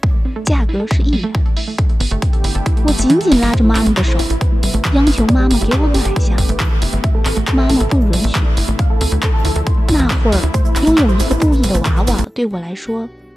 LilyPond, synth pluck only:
\new Staff \with { instrumentName = "Synth pluck" } { \time 4/4 \key a \minor \tempo 4 = 137 a16 a16 c'16 a16 r16 a'16 e'16 a'16 e'16 a16 g16 a16 e16 a'16 e'16 a16 | a16 a16 b16 a16 r16 a'16 e'16 a'16 e'16 a16 g16 a16 e16 a'16 e'16 a16 | a16 a16 c'16 a16 r16 a'16 e'16 a'16 e'16 a16 g16 a16 e16 a'16 e'16 a16 | a16 a16 b16 a16 r16 a'16 e'16 a'16 e'16 a16 g16 a16 e16 a'16 e'16 a16 |
a16 a16 c'16 a16 r16 a'16 e'16 a'16 e'16 a16 g16 a16 e16 a'16 e'16 a16 | a16 a16 c'16 a16 r16 a'16 e'16 a'16 e'16 a16 a'16 e16 c'16 a16 a16 e'16 | a16 a16 c'16 a16 r16 a'16 e'16 a'16 e'16 a16 g16 a16 e16 a'16 e'16 a16 | }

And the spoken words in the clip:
价格是一元。我紧紧拉着妈妈的手，央求妈妈给我买下。妈妈不允许。那会儿拥有一个布艺的娃娃对我来说，